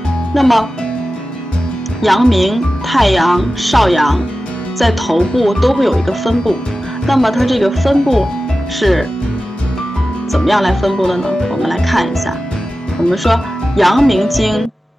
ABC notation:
X:1
M:4/4
L:1/8
Q:1/4=164
K:E
V:1 name="Upright piano"
g2 f2 e3 z | z3 [^ab]3 =d' b | =g f z6 | z3 [^ab]3 =d' b |
=g e z6 | [=c^c]2 e f g2 e2 | z4 z =d' b z | =d' a =g b a =d B g |
e B e6 | e' b =g b e =d e B |]
V:2 name="Steel-string acoustic guitar"
[E,,B,,E,G,B,E] [E,G,B,E] [E,G,B,E] [E,G,B,E] [E,,B,,E,G,B,E] [E,G,B,E] [E,G,B,E] [E,G,B,E] | [E,,B,,E,G,B,E] [E,G,B,E] [E,G,B,E] [E,G,B,E] [E,,B,,E,G,B,E] [E,G,B,E] [E,G,B,E] [E,G,B,E] | [B,,D,A,B,F] [A,B,F] [D,A,B,F] [A,B,F] [B,,D,A,B,F] [A,B,F] [D,A,B,F] [A,B,F] | [B,,D,A,B,F] [A,B,F] [D,A,B,F] [A,B,F] [B,,D,A,B,F] [A,B,F] [D,A,B,F] [A,B,F] |
[E,,B,,E,G,B,E] [E,G,B,E] [E,G,B,E] [E,G,B,E] [E,,B,,E,G,B,E] [E,G,B,E] [E,G,B,E] [E,G,B,E] | [E,,B,,E,G,B,E] [E,G,B,E] [E,G,B,E] [E,G,B,E] [E,,B,,E,G,B,E] [E,G,B,E] [E,G,B,E] [E,G,B,E] | [B,,D,A,B,F] [A,B,F] [D,A,B,F] [A,B,F] [B,,D,A,B,F] [A,B,F] [D,A,B,F] [A,B,F] | [B,,D,A,B,F] [A,B,F] [D,A,B,F] [A,B,F] [B,,D,A,B,F] [A,B,F] [D,A,B,F] [A,B,F] |
[E,,B,,E,G,B,E] [E,G,B,E] [E,G,B,E] [E,G,B,E] [E,,B,,E,G,B,E] [E,G,B,E] [E,G,B,E] [E,G,B,E] | [E,,B,,E,G,B,E] [E,G,B,E] [E,G,B,E] [E,G,B,E] [E,,B,,E,G,B,E] [E,G,B,E] [E,G,B,E] [E,G,B,E] |]
V:3 name="Clean electric guitar" clef=bass
[E,,B,,] [E,,B,,] [E,,C,] [E,,C,] [E,,B,,] [E,,B,,] [E,,C,] [E,,C,] | [E,,B,,] [E,,B,,] [E,,C,] [E,,C,] [E,,B,,] [E,,B,,] [E,,C,] [E,,C,] | [B,,F,] [B,,F,] [B,,G,] [B,,G,] [B,,F,] [B,,F,] [B,,G,] [B,,G,] | [B,,F,] [B,,F,] [B,,G,] [B,,G,] [B,,F,] [B,,F,] [B,,G,] [B,,G,] |
[E,,B,,] [E,,B,,] [E,,C,] [E,,C,] [E,,B,,] [E,,B,,] [E,,C,] [E,,C,] | [E,,B,,] [E,,B,,] [E,,C,] [E,,C,] [E,,B,,] [E,,B,,] [E,,C,] [E,,C,] | [B,,F,] [B,,F,] [B,,G,] [B,,G,] [B,,F,] [B,,F,] [B,,G,] [B,,G,] | [B,,F,] [B,,F,] [B,,G,] [B,,G,] [B,,F,] [B,,F,] [B,,G,] [B,,G,] |
[E,,B,,] [E,,B,,] [E,,C,] [E,,C,] [E,,B,,] [E,,B,,] [E,,C,] [E,,C,] | [E,,B,,] [E,,B,,] [E,,C,] [E,,C,] [E,,B,,] [E,,B,,] [E,,C,] [E,,C,] |]
V:4 name="Upright bass" clef=bass
E,,3 z4 z | E,, z F,, z E,, z C,, z | B,,, z A,,, z B,,, z C,, z | D,, z E,, z F,, z D,, z |
E,, z F,, z G,, z A,, z | G,, z E,, z B,,, z C,, z | B,,, z A,,, z B,,, z C,, z | D,, z B,,, z F,, z G,, z |
E,, z F,, z G,, z F,, z | E,, z B,,, z G,,, z A,,, z |]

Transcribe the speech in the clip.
那么阳明、太阳、少阳在头部都会有一个分布。那么它这个分布是怎么样来分布的呢？我们来看一下。我们说阳明经